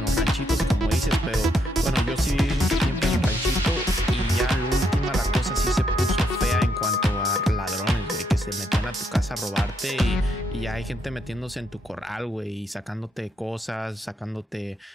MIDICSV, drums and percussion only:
0, 0, Header, 1, 2, 480
1, 0, Start_track
1, 0, Tempo, 422535
1, 1759, Time_signature, 4, 2, 24, 8
1, 15320, End_track
2, 0, Start_track
2, 0, Title_t, "Drums"
2, 78, Note_on_c, 9, 46, 102
2, 192, Note_off_c, 9, 46, 0
2, 198, Note_on_c, 9, 37, 44
2, 198, Note_on_c, 9, 42, 70
2, 312, Note_off_c, 9, 37, 0
2, 312, Note_off_c, 9, 42, 0
2, 318, Note_on_c, 9, 36, 115
2, 318, Note_on_c, 9, 39, 115
2, 318, Note_on_c, 9, 42, 69
2, 432, Note_off_c, 9, 36, 0
2, 432, Note_off_c, 9, 39, 0
2, 432, Note_off_c, 9, 42, 0
2, 558, Note_on_c, 9, 46, 105
2, 672, Note_off_c, 9, 46, 0
2, 678, Note_on_c, 9, 37, 88
2, 678, Note_on_c, 9, 42, 70
2, 792, Note_off_c, 9, 37, 0
2, 792, Note_off_c, 9, 42, 0
2, 798, Note_on_c, 9, 36, 122
2, 798, Note_on_c, 9, 42, 67
2, 912, Note_off_c, 9, 36, 0
2, 912, Note_off_c, 9, 42, 0
2, 1038, Note_on_c, 9, 37, 43
2, 1038, Note_on_c, 9, 46, 105
2, 1152, Note_off_c, 9, 37, 0
2, 1152, Note_off_c, 9, 46, 0
2, 1158, Note_on_c, 9, 42, 70
2, 1272, Note_off_c, 9, 42, 0
2, 1278, Note_on_c, 9, 36, 114
2, 1278, Note_on_c, 9, 39, 120
2, 1278, Note_on_c, 9, 42, 70
2, 1391, Note_off_c, 9, 39, 0
2, 1391, Note_off_c, 9, 42, 0
2, 1392, Note_off_c, 9, 36, 0
2, 1518, Note_on_c, 9, 37, 85
2, 1518, Note_on_c, 9, 46, 101
2, 1632, Note_off_c, 9, 37, 0
2, 1632, Note_off_c, 9, 46, 0
2, 1638, Note_on_c, 9, 42, 67
2, 1752, Note_off_c, 9, 42, 0
2, 1758, Note_on_c, 9, 36, 120
2, 1758, Note_on_c, 9, 42, 71
2, 1872, Note_off_c, 9, 36, 0
2, 1872, Note_off_c, 9, 42, 0
2, 1878, Note_on_c, 9, 37, 43
2, 1992, Note_off_c, 9, 37, 0
2, 1998, Note_on_c, 9, 46, 106
2, 2112, Note_off_c, 9, 46, 0
2, 2118, Note_on_c, 9, 42, 72
2, 2232, Note_off_c, 9, 42, 0
2, 2238, Note_on_c, 9, 36, 118
2, 2238, Note_on_c, 9, 39, 124
2, 2238, Note_on_c, 9, 42, 68
2, 2352, Note_off_c, 9, 36, 0
2, 2352, Note_off_c, 9, 39, 0
2, 2352, Note_off_c, 9, 42, 0
2, 2358, Note_on_c, 9, 37, 82
2, 2471, Note_off_c, 9, 37, 0
2, 2478, Note_on_c, 9, 46, 103
2, 2591, Note_off_c, 9, 46, 0
2, 2598, Note_on_c, 9, 42, 70
2, 2711, Note_off_c, 9, 42, 0
2, 2718, Note_on_c, 9, 36, 122
2, 2718, Note_on_c, 9, 38, 62
2, 2718, Note_on_c, 9, 42, 73
2, 2831, Note_off_c, 9, 36, 0
2, 2831, Note_off_c, 9, 38, 0
2, 2831, Note_off_c, 9, 42, 0
2, 2838, Note_on_c, 9, 38, 57
2, 2951, Note_off_c, 9, 38, 0
2, 2958, Note_on_c, 9, 46, 110
2, 3071, Note_off_c, 9, 46, 0
2, 3078, Note_on_c, 9, 38, 70
2, 3078, Note_on_c, 9, 42, 70
2, 3191, Note_off_c, 9, 38, 0
2, 3191, Note_off_c, 9, 42, 0
2, 3198, Note_on_c, 9, 36, 118
2, 3198, Note_on_c, 9, 39, 123
2, 3198, Note_on_c, 9, 42, 73
2, 3198, Note_on_c, 9, 47, 92
2, 3312, Note_off_c, 9, 36, 0
2, 3312, Note_off_c, 9, 39, 0
2, 3312, Note_off_c, 9, 42, 0
2, 3312, Note_off_c, 9, 47, 0
2, 3438, Note_on_c, 9, 38, 100
2, 3438, Note_on_c, 9, 46, 104
2, 3552, Note_off_c, 9, 38, 0
2, 3552, Note_off_c, 9, 46, 0
2, 3558, Note_on_c, 9, 42, 72
2, 3558, Note_on_c, 9, 45, 92
2, 3672, Note_off_c, 9, 42, 0
2, 3672, Note_off_c, 9, 45, 0
2, 3678, Note_on_c, 9, 36, 115
2, 3678, Note_on_c, 9, 37, 39
2, 3678, Note_on_c, 9, 42, 67
2, 3792, Note_off_c, 9, 36, 0
2, 3792, Note_off_c, 9, 37, 0
2, 3792, Note_off_c, 9, 42, 0
2, 3918, Note_on_c, 9, 46, 105
2, 4032, Note_off_c, 9, 46, 0
2, 4038, Note_on_c, 9, 42, 69
2, 4152, Note_off_c, 9, 42, 0
2, 4158, Note_on_c, 9, 36, 123
2, 4158, Note_on_c, 9, 37, 80
2, 4158, Note_on_c, 9, 39, 124
2, 4158, Note_on_c, 9, 42, 70
2, 4272, Note_off_c, 9, 36, 0
2, 4272, Note_off_c, 9, 37, 0
2, 4272, Note_off_c, 9, 39, 0
2, 4272, Note_off_c, 9, 42, 0
2, 4398, Note_on_c, 9, 46, 109
2, 4512, Note_off_c, 9, 46, 0
2, 4518, Note_on_c, 9, 37, 41
2, 4518, Note_on_c, 9, 42, 69
2, 4632, Note_off_c, 9, 37, 0
2, 4632, Note_off_c, 9, 42, 0
2, 4638, Note_on_c, 9, 36, 125
2, 4638, Note_on_c, 9, 42, 68
2, 4752, Note_off_c, 9, 36, 0
2, 4752, Note_off_c, 9, 42, 0
2, 4878, Note_on_c, 9, 46, 109
2, 4992, Note_off_c, 9, 46, 0
2, 4998, Note_on_c, 9, 37, 80
2, 4998, Note_on_c, 9, 42, 69
2, 5112, Note_off_c, 9, 37, 0
2, 5112, Note_off_c, 9, 42, 0
2, 5118, Note_on_c, 9, 36, 115
2, 5118, Note_on_c, 9, 39, 127
2, 5118, Note_on_c, 9, 42, 69
2, 5232, Note_off_c, 9, 36, 0
2, 5232, Note_off_c, 9, 39, 0
2, 5232, Note_off_c, 9, 42, 0
2, 5358, Note_on_c, 9, 37, 40
2, 5358, Note_on_c, 9, 46, 106
2, 5472, Note_off_c, 9, 37, 0
2, 5472, Note_off_c, 9, 46, 0
2, 5478, Note_on_c, 9, 42, 69
2, 5592, Note_off_c, 9, 42, 0
2, 5598, Note_on_c, 9, 36, 124
2, 5598, Note_on_c, 9, 42, 66
2, 5711, Note_off_c, 9, 36, 0
2, 5712, Note_off_c, 9, 42, 0
2, 5838, Note_on_c, 9, 37, 76
2, 5838, Note_on_c, 9, 46, 111
2, 5952, Note_off_c, 9, 37, 0
2, 5952, Note_off_c, 9, 46, 0
2, 5958, Note_on_c, 9, 42, 68
2, 6072, Note_off_c, 9, 42, 0
2, 6078, Note_on_c, 9, 36, 123
2, 6078, Note_on_c, 9, 39, 126
2, 6078, Note_on_c, 9, 42, 67
2, 6192, Note_off_c, 9, 36, 0
2, 6192, Note_off_c, 9, 39, 0
2, 6192, Note_off_c, 9, 42, 0
2, 6198, Note_on_c, 9, 37, 38
2, 6312, Note_off_c, 9, 37, 0
2, 6318, Note_on_c, 9, 46, 113
2, 6432, Note_off_c, 9, 46, 0
2, 6438, Note_on_c, 9, 42, 69
2, 6552, Note_off_c, 9, 42, 0
2, 6558, Note_on_c, 9, 36, 123
2, 6558, Note_on_c, 9, 42, 65
2, 6672, Note_off_c, 9, 36, 0
2, 6672, Note_off_c, 9, 42, 0
2, 6678, Note_on_c, 9, 37, 78
2, 6792, Note_off_c, 9, 37, 0
2, 6798, Note_on_c, 9, 46, 114
2, 6912, Note_off_c, 9, 46, 0
2, 6918, Note_on_c, 9, 42, 65
2, 7032, Note_off_c, 9, 42, 0
2, 7038, Note_on_c, 9, 36, 126
2, 7038, Note_on_c, 9, 37, 39
2, 7038, Note_on_c, 9, 39, 126
2, 7038, Note_on_c, 9, 42, 66
2, 7151, Note_off_c, 9, 36, 0
2, 7152, Note_off_c, 9, 37, 0
2, 7152, Note_off_c, 9, 39, 0
2, 7152, Note_off_c, 9, 42, 0
2, 7278, Note_on_c, 9, 46, 110
2, 7392, Note_off_c, 9, 46, 0
2, 7398, Note_on_c, 9, 42, 67
2, 7511, Note_off_c, 9, 42, 0
2, 7518, Note_on_c, 9, 36, 122
2, 7518, Note_on_c, 9, 37, 74
2, 7518, Note_on_c, 9, 42, 66
2, 7632, Note_off_c, 9, 36, 0
2, 7632, Note_off_c, 9, 37, 0
2, 7632, Note_off_c, 9, 42, 0
2, 7758, Note_on_c, 9, 46, 113
2, 7872, Note_off_c, 9, 46, 0
2, 7878, Note_on_c, 9, 37, 39
2, 7878, Note_on_c, 9, 42, 65
2, 7992, Note_off_c, 9, 37, 0
2, 7992, Note_off_c, 9, 42, 0
2, 7998, Note_on_c, 9, 36, 121
2, 7998, Note_on_c, 9, 39, 124
2, 7998, Note_on_c, 9, 42, 65
2, 8112, Note_off_c, 9, 36, 0
2, 8112, Note_off_c, 9, 39, 0
2, 8112, Note_off_c, 9, 42, 0
2, 8238, Note_on_c, 9, 46, 111
2, 8352, Note_off_c, 9, 46, 0
2, 8358, Note_on_c, 9, 37, 78
2, 8358, Note_on_c, 9, 42, 64
2, 8472, Note_off_c, 9, 37, 0
2, 8472, Note_off_c, 9, 42, 0
2, 8478, Note_on_c, 9, 36, 127
2, 8478, Note_on_c, 9, 42, 66
2, 8591, Note_off_c, 9, 42, 0
2, 8592, Note_off_c, 9, 36, 0
2, 8718, Note_on_c, 9, 37, 40
2, 8718, Note_on_c, 9, 46, 111
2, 8832, Note_off_c, 9, 37, 0
2, 8832, Note_off_c, 9, 46, 0
2, 8838, Note_on_c, 9, 42, 65
2, 8952, Note_off_c, 9, 42, 0
2, 8958, Note_on_c, 9, 36, 124
2, 8958, Note_on_c, 9, 39, 126
2, 8958, Note_on_c, 9, 42, 65
2, 9072, Note_off_c, 9, 36, 0
2, 9072, Note_off_c, 9, 39, 0
2, 9072, Note_off_c, 9, 42, 0
2, 9198, Note_on_c, 9, 37, 78
2, 9198, Note_on_c, 9, 46, 110
2, 9312, Note_off_c, 9, 37, 0
2, 9312, Note_off_c, 9, 46, 0
2, 9318, Note_on_c, 9, 42, 67
2, 9432, Note_off_c, 9, 42, 0
2, 9438, Note_on_c, 9, 36, 127
2, 9438, Note_on_c, 9, 42, 62
2, 9552, Note_off_c, 9, 36, 0
2, 9552, Note_off_c, 9, 42, 0
2, 9559, Note_on_c, 9, 37, 40
2, 9672, Note_off_c, 9, 37, 0
2, 9678, Note_on_c, 9, 46, 114
2, 9792, Note_off_c, 9, 46, 0
2, 9799, Note_on_c, 9, 42, 66
2, 9912, Note_off_c, 9, 42, 0
2, 9918, Note_on_c, 9, 36, 120
2, 9919, Note_on_c, 9, 39, 117
2, 9919, Note_on_c, 9, 42, 63
2, 10032, Note_off_c, 9, 36, 0
2, 10032, Note_off_c, 9, 39, 0
2, 10032, Note_off_c, 9, 42, 0
2, 10039, Note_on_c, 9, 37, 76
2, 10152, Note_off_c, 9, 37, 0
2, 10159, Note_on_c, 9, 46, 111
2, 10272, Note_off_c, 9, 46, 0
2, 10278, Note_on_c, 9, 42, 65
2, 10392, Note_off_c, 9, 42, 0
2, 10398, Note_on_c, 9, 36, 127
2, 10399, Note_on_c, 9, 37, 39
2, 10399, Note_on_c, 9, 42, 61
2, 10512, Note_off_c, 9, 36, 0
2, 10512, Note_off_c, 9, 37, 0
2, 10512, Note_off_c, 9, 42, 0
2, 10638, Note_on_c, 9, 46, 111
2, 10752, Note_off_c, 9, 46, 0
2, 10758, Note_on_c, 9, 42, 62
2, 10872, Note_off_c, 9, 42, 0
2, 10878, Note_on_c, 9, 36, 123
2, 10878, Note_on_c, 9, 37, 77
2, 10878, Note_on_c, 9, 39, 119
2, 10878, Note_on_c, 9, 42, 63
2, 10992, Note_off_c, 9, 36, 0
2, 10992, Note_off_c, 9, 37, 0
2, 10992, Note_off_c, 9, 39, 0
2, 10992, Note_off_c, 9, 42, 0
2, 11118, Note_on_c, 9, 46, 111
2, 11232, Note_off_c, 9, 46, 0
2, 11238, Note_on_c, 9, 37, 39
2, 11238, Note_on_c, 9, 42, 64
2, 11352, Note_off_c, 9, 37, 0
2, 11352, Note_off_c, 9, 42, 0
2, 11358, Note_on_c, 9, 36, 106
2, 11358, Note_on_c, 9, 38, 105
2, 11358, Note_on_c, 9, 39, 86
2, 11472, Note_off_c, 9, 36, 0
2, 11472, Note_off_c, 9, 38, 0
2, 11472, Note_off_c, 9, 39, 0
2, 15320, End_track
0, 0, End_of_file